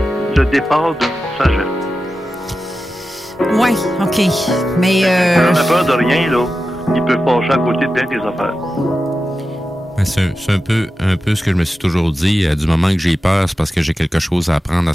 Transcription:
0.00 1.48 G#3 medium
0.00 1.47 D#4 medium
0.00 1.48 F#4 medium
0.00 0.59 A#4 medium
0.00 0.44 C#5 loud
0.00 1.47 D#5 medium
0.36 kick loud
0.58 1.00 A#4 medium
0.58 1.00 F#5 medium
1.01 1.23 C#5 medium
1.01 1.22 A#5 medium
1.01 clap loud
1.24 1.65 B4 medium
1.24 1.65 G#5 medium
1.43 2.83 F#3 medium
1.43 2.84 C#4 medium
1.43 2.84 E4 medium
1.43 2.85 G#4 medium
1.43 2.85 A#4 loud
1.43 kick loud
3.39 4.49 F#3 medium
3.39 3.62 C#4 medium
3.39 3.63 E4 medium
3.39 3.63 G#4 medium
3.39 3.48 C5 medium
3.49 3.67 C#5 loud
3.62 3.84 C#4 medium
3.62 3.83 A#4 medium
3.84 4.05 E4 medium
3.84 4.05 C#5 medium
4.06 4.27 F#4 medium
4.06 4.27 D#5 medium
4.28 4.69 G#4 medium
4.28 4.69 E5 medium
4.47 5.18 B2 medium
4.47 5.19 B3 medium
4.47 5.19 D#4 medium
4.47 5.20 A4 medium
4.47 5.20 C#5 loud
5.35 5.86 E3 loud
5.35 5.87 B3 loud
5.35 5.87 F#4 loud
5.35 5.88 G#4 loud
5.35 5.88 D#5 loud
6.00 6.68 E3 medium
6.00 6.69 B3 medium
6.00 6.69 F#4 medium
6.00 6.70 G#4 medium
6.00 6.70 B4 medium
6.87 7.38 E3 medium
6.87 7.39 B3 medium
6.87 7.39 F#4 medium
6.87 7.40 G#4 medium
6.87 7.40 D#5 medium
7.52 8.54 E3 medium
7.52 8.55 B3 medium
7.52 8.55 F#4 medium
7.52 8.56 G#4 medium
7.52 7.98 D#5 medium
8.19 8.40 D#5 medium
8.19 8.40 B5 medium
8.41 8.62 C#5 medium
8.41 8.62 A#5 medium
8.63 8.86 B4 soft
8.63 9.04 G#5 medium
8.77 12.38 C#3 medium
8.77 12.42 C#4 medium
8.84 12.45 E4 medium
8.84 12.49 B4 medium
8.91 12.52 D#5 medium

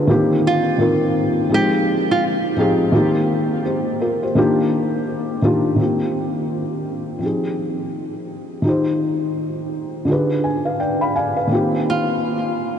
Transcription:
0.00 0.10 D3 medium
0.00 0.11 D4 medium
0.00 0.10 F4 medium
0.00 0.10 G4 medium
0.00 0.11 G#4 medium
0.00 0.11 B4 loud
0.07 0.75 D#3 medium
0.07 0.76 A#3 medium
0.07 0.76 C4 medium
0.07 0.77 F4 medium
0.07 0.77 G4 medium
0.47 0.99 F4 medium
0.78 1.50 D#3 medium
0.78 1.51 A#3 medium
0.78 1.49 C4 medium
0.78 1.52 F4 medium
0.78 1.52 A#4 medium
1.49 2.52 F3 medium
1.49 2.54 G#3 medium
1.49 2.52 C4 medium
1.49 2.53 D#4 medium
1.49 2.53 G4 medium
1.54 2.06 G4 medium
2.11 2.23 F4 medium
2.57 2.91 F3 medium
2.57 2.92 C4 medium
2.57 2.92 D#4 medium
2.57 2.93 G4 medium
2.57 2.93 G#4 medium
2.92 3.61 D#3 medium
2.92 3.61 A#3 medium
2.92 3.62 C4 medium
2.92 3.62 F4 medium
2.92 3.63 G4 medium
3.66 4.00 G4 medium
3.66 4.00 C5 medium
4.02 4.22 F4 medium
4.02 4.22 A#4 medium
4.23 4.37 G4 medium
4.23 4.57 C5 medium
4.35 5.38 D#3 medium
4.35 5.38 A#3 medium
4.35 5.38 D4 medium
4.35 5.39 F4 medium
4.35 5.39 G4 loud
5.42 5.75 D#3 medium
5.42 5.76 A#3 medium
5.42 5.78 D4 medium
5.42 5.78 F4 medium
5.42 5.79 G4 medium
5.76 7.18 D#3 medium
5.76 7.19 A#3 medium
5.76 7.19 C4 medium
5.81 7.21 F4 medium
5.81 7.22 G4 medium
7.19 8.61 F3 medium
7.19 8.62 C4 soft
7.19 8.62 D#4 soft
7.24 8.64 G4 soft
7.24 8.64 G#4 medium
8.62 10.04 D#3 medium
8.62 10.05 D#4 medium
8.62 10.06 F4 medium
8.67 10.06 G4 medium
8.67 10.07 C5 medium
10.05 11.47 D3 medium
10.05 11.47 D4 medium
10.05 11.48 F4 medium
10.09 11.49 G4 medium
10.09 11.50 G#4 medium
10.09 10.45 B4 medium
10.44 10.77 G#5 medium
10.65 10.79 B4 soft
10.65 10.79 F5 medium
10.80 11.00 D5 medium
10.80 11.13 G5 medium
11.01 11.14 F5 medium
11.01 11.15 B5 medium
11.16 11.36 D5 medium
11.16 11.35 F5 medium
11.16 11.36 G#5 medium
11.36 11.71 B4 soft
11.36 11.71 F5 medium
11.47 12.78 D#3 medium
11.47 12.78 A#3 medium
11.47 12.78 C4 medium
11.53 12.78 F4 medium
11.53 12.78 G4 medium
11.90 12.42 F4 medium

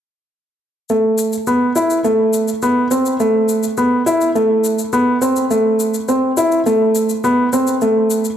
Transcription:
0.89 1.33 A3 medium
0.89 shaker soft
1.18 shaker medium
1.33 shaker soft
1.47 1.69 B3 medium
1.47 shaker soft
1.76 1.98 E4 medium
1.76 shaker medium
1.90 shaker soft
2.04 2.48 A3 medium
2.04 shaker soft
2.33 shaker medium
2.48 shaker soft
2.62 2.84 B3 medium
2.62 shaker soft
2.91 3.13 C4 medium
2.91 shaker medium
3.06 shaker soft
3.20 3.64 A3 medium
3.20 shaker soft
3.49 shaker medium
3.63 shaker soft
3.77 3.99 B3 medium
3.77 shaker soft
4.06 4.28 E4 medium
4.06 shaker medium
4.21 shaker soft
4.35 4.79 A3 medium
4.35 shaker soft
4.64 shaker medium
4.79 shaker soft
4.93 5.15 B3 medium
4.93 shaker soft
5.22 5.44 C4 medium
5.22 shaker medium
5.36 shaker soft
5.51 5.94 A3 medium
5.51 shaker soft
5.80 shaker medium
5.94 shaker soft
6.08 6.30 C4 medium
6.08 shaker soft
6.37 6.59 E4 medium
6.37 shaker medium
6.52 shaker soft
6.66 7.10 A3 medium
6.66 shaker soft
6.95 shaker medium
7.09 shaker soft
7.24 7.46 B3 medium
7.24 shaker soft
7.53 7.75 C4 medium
7.53 shaker medium
7.67 shaker soft
7.81 8.25 A3 medium
7.81 shaker soft
8.10 shaker medium
8.25 shaker soft

